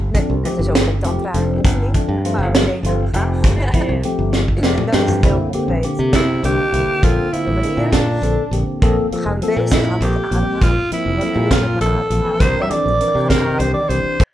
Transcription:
Already playing: G1
0.14 F3 A3 C4 D4, kick, closed hi-hat
0.30 C2
0.45 F3 A3 C4 G4, closed hi-hat
0.59 G1
0.75 snare, closed hi-hat
1.04 F1 F3 A3 C4 G4, closed hi-hat
1.34 F1 F3 A3 C4 D4, closed hi-hat
1.64 G1, kick, closed hi-hat
1.94 F3 A3 C4 D4, kick, closed hi-hat
2.09 G2
2.25 F3 A3 C4 F4, closed hi-hat
2.38 G1
2.55 snare, closed hi-hat
2.83 G1 F3 A3 C4 F4, closed hi-hat
3.13 F1 F3 A3 C4 G4, closed hi-hat
3.44 G1, kick, closed hi-hat
3.74 F3 A3 C4 E4, kick, closed hi-hat
3.89 C2
4.03 F3 A3 C4 G4, closed hi-hat
4.19 G1
4.33 snare
4.48 kick
4.63 F1 F3 A3 C4 G4 D5, snare
4.78 mid tom
4.93 G2 F3 A3 C4 G4 G5, snare
5.08 floor tom
5.23 C2 D3 A#3 C4 E4, kick, closed hi-hat
5.53 D3 A#3 C4 G4, muted fingered electric bass stroke, closed hi-hat
5.68 A#1
5.83 D3 A#3 C4 G4, closed hi-hat
5.99 C3
6.13 E4, kick, snare, closed hi-hat
6.43 C2 D3 A#3 C4 D4 G4, closed hi-hat
6.72 C2 D3 A#3 C4 E4, closed hi-hat
6.88 muted fingered electric bass stroke
7.03 A#1 D3 A#3 C4 F4 A4, kick, closed hi-hat
7.32 D3 A#3 C4 E4 F4, muted fingered electric bass stroke, closed hi-hat
7.47 A1
7.62 D3 A#3 C4 D4, closed hi-hat
7.77 A#2
7.92 D4, kick, snare, closed hi-hat
8.21 A#1 D3 A#3 C4 A4, closed hi-hat
8.51 A#1 D3 A#3 C4 G4, closed hi-hat
8.67 muted fingered electric bass stroke
8.82 A#1 F3 A#3 C4 A4, kick, closed hi-hat
9.11 F3 A#3 C4 A4, muted fingered electric bass stroke, closed hi-hat
9.26 F1
9.42 F3 A#3 C4 A4, closed hi-hat
9.56 A#2
9.71 E4, kick, snare, closed hi-hat
10.01 A#1 F3 A#3 C4 G4 A4, closed hi-hat
10.31 A#1 F3 A#3 C4 G4, closed hi-hat
10.61 A#1 F4, kick, closed hi-hat
10.91 F3 A#3 C4 E4, muted fingered electric bass stroke, closed hi-hat
11.06 F1
11.21 F3 A#3 C4 A4, closed hi-hat
11.36 A#2
11.51 F4, kick, snare, closed hi-hat
11.80 A#1 F3 A#3 C4 E4 A4, closed hi-hat
12.10 A#1 F3 A#3 C4 A4, closed hi-hat
12.25 muted fingered electric bass stroke
12.40 C2 E3 C4 D4 A#4 C5, kick, closed hi-hat
12.62 E5
12.69 E3 C4 D4 A4 D5, muted fingered electric bass stroke, closed hi-hat
12.86 A#1
13.00 E3 C4 D4 A#4, closed hi-hat
13.15 C3
13.29 A#4, kick, snare, closed hi-hat
13.59 C2 E3 C4 D4 G4 C5, closed hi-hat
13.74 D5
13.89 C2 E3 C4 D4 G4 C5, closed hi-hat
14.04 muted fingered electric bass stroke
14.19 A#1 D3 A#3 C4 A4, kick, closed hi-hat

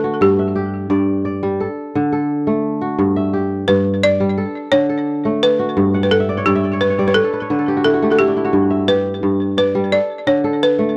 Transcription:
Already playing: D3 A3 A4
0.04 F#4
0.21 G2 G4
0.39 E5
0.56 G4
0.90 G2 D5
1.25 D5
1.43 G3
1.60 A4
1.95 D3
2.12 A4
2.47 A3
2.81 F#4
2.99 G2
3.16 E5
3.33 G4
3.68 G2 B4
4.03 D5
4.20 G3
4.37 A4
4.72 D3 C#5
4.89 A4
5.25 A3
5.43 B4
5.59 F#4
5.77 G2
5.94 F#5
6.03 B4 G5
6.11 A4 F#5
6.20 E5
6.29 D5
6.38 C#5
6.46 G2 G4 D5
6.55 E5
6.64 D5
6.73 C#5
6.81 B4
6.90 C#5
6.99 G3 D5
7.08 B4 C#5
7.14 A4 B4
7.24 A4
7.33 B4
7.42 C#5
7.50 D3 B4
7.59 A4
7.68 G4
7.77 F#4
7.84 E4 A4
7.93 F#4
8.02 A3 G4
8.11 F#4 A4
8.19 E4 G4
8.28 D4
8.37 E4
8.45 F#4
8.53 G2
8.70 E5
8.88 G4 B4
9.23 G2
9.57 B4 D5
9.75 G3
9.92 A4 D5
10.27 D3 C#5
10.44 A4
10.63 B4
10.79 A3

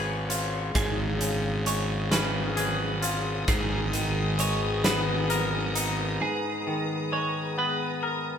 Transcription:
Already playing: G#1 G#2 C#3 G#3 C#4 G#4 B4 C#5 F5 C#6
0.30 F4, closed hi-hat
0.75 G#1 G#2 G#4 D#6, kick, closed hi-hat
1.21 C#3, closed hi-hat
1.66 G#3 C#5, closed hi-hat
2.11 C#4 B4, snare, closed hi-hat
2.57 G#4 B4, closed hi-hat
3.02 F4, closed hi-hat
3.48 G#1 G#2 B3 G#4 A#5, kick, closed hi-hat
3.93 D#3, closed hi-hat
4.39 G#3 C#5, closed hi-hat
4.84 B3 B4, snare, closed hi-hat
5.30 A#4, closed hi-hat
5.75 D#4, closed hi-hat
6.20 G#2 G#4
6.67 D#3
7.12 G#3 C#5
7.58 B3 B4
8.03 A#4

